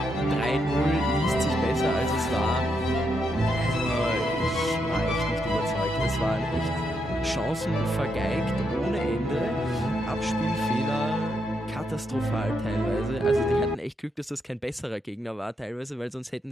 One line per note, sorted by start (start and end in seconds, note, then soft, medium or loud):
0.00 0.14 E3 soft
0.00 0.14 E4 soft
0.00 0.14 G4 soft
0.00 0.14 C5 soft
0.00 0.14 G5 soft
0.15 0.62 D2 medium
0.15 0.62 D3 medium
0.15 0.40 G3 soft
0.15 0.40 D4 soft
0.15 0.40 G4 soft
0.15 0.40 F5 soft
0.15 0.20 G5 medium
0.29 0.34 A5 medium
0.41 0.66 G3 soft
0.41 0.67 D4 soft
0.41 0.67 G4 soft
0.41 0.67 F5 soft
0.41 0.50 B5 medium
0.68 1.16 D2 medium
0.68 1.16 D3 medium
0.68 0.93 G3 soft
0.68 0.93 D4 soft
0.68 0.94 G4 soft
0.68 0.94 F5 soft
0.68 0.81 A5 medium
0.83 0.95 G5 medium
0.94 1.20 G3 soft
0.94 1.21 D4 soft
0.94 1.21 G4 soft
0.94 1.22 F5 soft
0.94 1.22 B5 medium
1.21 1.70 E1 medium
1.21 1.70 E2 medium
1.21 1.48 G3 medium
1.21 1.48 C4 medium
1.21 1.48 G4 soft
1.21 1.48 E5 soft
1.21 1.36 C6 medium
1.36 1.49 B5 medium
1.49 1.74 G3 soft
1.49 1.74 C4 soft
1.49 1.75 G4 soft
1.49 1.75 E5 soft
1.49 1.76 A5 medium
1.75 2.23 E1 medium
1.75 2.23 E2 medium
1.75 2.00 G3 soft
1.75 2.00 C4 soft
1.75 2.02 G4 medium
1.75 2.02 E5 soft
1.75 1.89 G5 medium
1.89 2.16 B5 medium
2.01 2.27 G3 soft
2.01 2.27 C4 soft
2.01 2.28 G4 soft
2.01 2.28 E5 soft
2.16 2.29 A5 medium
2.28 2.76 E1 medium
2.28 2.76 E2 medium
2.28 2.54 G3 soft
2.28 2.54 C4 soft
2.28 2.55 G4 soft
2.28 2.55 E5 soft
2.28 2.42 G5 medium
2.44 2.56 B5 medium
2.55 2.81 G3 soft
2.55 2.81 C4 soft
2.55 2.80 G4 soft
2.55 2.80 E5 soft
2.55 2.82 A5 medium
2.82 3.29 E1 medium
2.82 3.29 E2 medium
2.82 3.07 G3 soft
2.82 3.07 C4 soft
2.82 3.07 G4 soft
2.82 3.07 E5 soft
2.82 2.95 G5 medium
2.95 3.03 F5 medium
3.08 3.34 G3 soft
3.08 3.34 C4 soft
3.08 3.34 G4 soft
3.08 3.33 E5 soft
3.22 3.35 G5 medium
3.34 3.85 A1 medium
3.34 3.84 A2 medium
3.34 3.85 E3 soft
3.34 4.37 E4 medium
3.34 3.84 C5 soft
3.34 3.84 E5 soft
3.34 3.48 A5 medium
3.49 3.75 C6 medium
3.76 3.89 E6 medium
3.88 4.37 B1 medium
3.88 4.37 B2 medium
3.88 4.40 D3 soft
3.88 5.46 B4 medium
3.88 6.49 E5 medium
3.88 4.02 D6 medium
4.01 4.27 C6 medium
4.28 4.41 B5 medium
4.40 4.90 E1 medium
4.40 4.90 E2 medium
4.40 4.93 E3 medium
4.40 4.93 E4 medium
4.40 4.54 C6 medium
4.55 4.67 C#6 medium
4.67 4.75 C6 medium
4.93 5.43 A1 medium
4.93 5.43 A2 medium
4.93 5.46 E3 medium
4.93 5.47 D4 soft
4.93 4.99 C6 medium
5.07 5.20 D6 medium
5.20 5.28 C6 medium
5.46 5.96 G#1 medium
5.46 5.96 G#2 medium
5.46 5.99 E3 soft
5.46 5.99 E4 soft
5.46 5.99 B4 soft
5.46 5.60 B5 medium
5.61 5.74 A5 medium
5.74 6.00 B5 medium
6.00 6.49 C2 medium
6.00 6.50 C3 medium
6.00 6.52 E3 soft
6.00 6.52 E4 soft
6.00 6.52 G#4 soft
6.00 6.05 C6 medium
6.13 6.21 B5 medium
6.39 6.53 A5 medium
6.52 7.03 E2 medium
6.52 7.07 D3 soft
6.52 7.03 E3 medium
6.52 7.06 E4 soft
6.52 7.06 G#4 soft
6.52 7.05 E5 soft
6.52 6.93 B5 medium
6.94 7.07 G#5 medium
7.07 7.58 B1 medium
7.07 7.58 B2 medium
7.07 7.60 E3 soft
7.07 7.60 E4 soft
7.07 7.60 G#4 soft
7.07 7.60 E5 soft
7.61 8.12 A1 soft
7.61 8.12 A2 soft
7.61 8.12 E3 soft
7.61 8.11 E4 soft
7.61 8.12 A4 soft
7.61 7.66 C5 medium
7.61 8.12 C5 soft
7.74 7.82 D5 medium
8.03 8.16 E5 medium
8.14 8.70 C2 soft
8.14 8.69 E3 soft
8.14 8.69 E4 soft
8.14 8.69 A4 soft
8.14 8.28 C5 medium
8.14 8.69 C5 soft
8.29 8.56 E5 medium
8.57 8.62 D5 soft
8.69 9.25 D2 soft
8.69 9.26 D2 soft
8.69 9.24 B3 soft
8.69 9.26 F4 soft
8.69 9.24 B4 soft
8.69 8.75 D5 medium
8.83 8.89 E5 soft
8.97 9.06 A4 soft
8.97 9.05 F5 medium
9.25 9.83 E1 soft
9.25 9.82 E2 soft
9.25 9.81 B3 soft
9.25 9.82 E4 soft
9.25 9.81 G#4 soft
9.25 9.82 B4 soft
9.25 9.53 E5 medium
9.54 9.68 E5 soft
9.69 9.83 G#5 soft
9.82 11.90 A1 soft
9.82 11.90 A2 soft
9.82 11.90 A3 soft
9.82 11.86 E4 soft
9.82 11.86 A4 soft
9.82 11.90 C5 soft
9.82 11.82 A5 medium
12.10 12.59 A1 soft
12.10 12.59 A2 soft
12.10 12.28 C4 medium
12.10 12.23 C5 soft
12.24 12.38 E5 soft
12.31 12.48 E4 medium
12.37 12.51 C5 soft
12.49 12.56 D4 soft
12.49 12.65 E5 soft
12.65 13.14 A1 soft
12.65 13.15 A2 soft
12.65 12.79 E4 medium
12.65 12.78 C5 soft
12.78 12.94 F4 medium
12.78 12.93 E5 soft
12.93 13.02 G4 medium
12.93 13.07 C5 soft
13.07 13.21 E5 soft
13.21 13.69 E1 soft
13.21 13.70 E2 soft
13.21 13.35 G#4 medium
13.21 13.34 G#5 soft
13.21 13.72 G#5 soft
13.35 13.49 E4 medium
13.35 13.49 E5 soft
13.48 13.75 G#4 medium
13.48 13.62 G#5 soft
13.62 13.75 E5 soft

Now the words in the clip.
3-0 liest sich besser, als es war. Also, ich war echt nicht überzeugt. Das waren echt Chancen vergeigt ohne Ende. Abspielfehler katastrophal teilweise. Also, die hatten echt Glück, dass das kein besserer Gegner war teilweise, weil sonst hätten